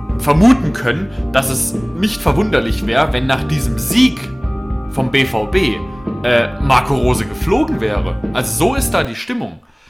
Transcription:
Already playing: C4 D#4 G4 G#4
0.00 G#3
0.09 G1 G2 F3 A#3 D4 F4 G4, kick, closed hi-hat
0.36 kick, closed hi-hat
0.52 A#1 F3 A#3 D4
0.64 snare, closed hi-hat
0.90 G1 G2 F3 A#3 D4, closed hi-hat
1.17 A#3 D4 F4 G4, kick, closed hi-hat
1.34 snare
1.44 G1 G2 F3 A#3 D4, closed hi-hat
1.72 A#1 G2 F3 A#3 D4 D6, snare, closed hi-hat
1.99 F1 F6, open hi-hat
2.14 F3 A#3 D4
2.25 G1 G2 F3 A#3 D4 F4 G4, kick, closed hi-hat
2.29 F6
2.55 closed hi-hat
2.67 G#1 F3 A#3 D4, kick
2.82 F6, snare, closed hi-hat
3.07 G1 G2 F3 A#3 D4, kick, closed hi-hat
3.34 D2 A#3 D4 F4 G4 D6, closed hi-hat
3.51 snare
3.62 C2 G2 F3 A#3 D4, kick, closed hi-hat
3.88 A#1 G2 F3 A#3 D4 D6, snare, closed hi-hat
4.16 C2 F6, closed hi-hat
4.29 F3 A#3 D4
4.42 F1 F3 G#3 C4 D#4 G4 D#6, kick, closed hi-hat
4.46 G4
4.70 kick, closed hi-hat
4.83 G#1 G#3 D#4 G4
4.98 snare, closed hi-hat
5.22 F1 F3 G#3 D#4 G4, closed hi-hat
5.27 D6
5.52 G#3 C4 D#4 G4 C6, kick, closed hi-hat
5.78 F1 F3 G#3 D#4 G4, closed hi-hat
6.05 G1 F3 G#3 D#4 G4 D#6, snare, closed hi-hat
6.33 G1 F6, closed hi-hat
6.48 G#3 D#4 G4
6.59 F1 F3 G#3 C4 D#4 G4 D#6, kick, closed hi-hat
6.87 closed hi-hat
7.02 G1 G#3 D#4 G4, kick
7.15 snare, closed hi-hat
7.42 F1 F3 G#3 D#4 G4 F6, kick, closed hi-hat
7.68 C2 G#3 C4 D#4 G4 G6, closed hi-hat
7.95 A#1 F3 G#3 D#4 G4, kick, closed hi-hat
8.23 G#1 F3 G#3 D#4 G4, snare, closed hi-hat
8.50 A#1, closed hi-hat
8.66 G#3 D#4 G4
8.77 G1 G2 F3 A#3 D4 F4 G4, kick, closed hi-hat

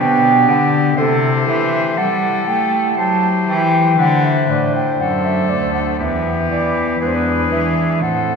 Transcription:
Already playing: B3 D4 G4
0.00 B2 G4 G5
0.48 D3 F#5
0.93 A3 E4 G4 C5
0.97 C3 A4
1.48 E3 E5
1.98 G3 A4 F#5
2.47 A3 G5
2.97 F#3 C5 A5
3.47 E3 G5
3.93 A3 D4 C5
3.98 D3 B4 F#5
4.24 E5
4.49 A2 D5
4.76 G5
4.98 F#2 A4 F#5
5.25 E5
5.49 D2 D5
5.74 F#5
5.96 E2 B3 G4 B4
6.01 E5
6.49 E3 D5
6.96 G#3 D4 B4
7.01 E2 G#4 B4
7.07 C5
7.15 B4
7.51 E3 E5
7.98 A3 C4 C5
8.02 A2 A4 F#5

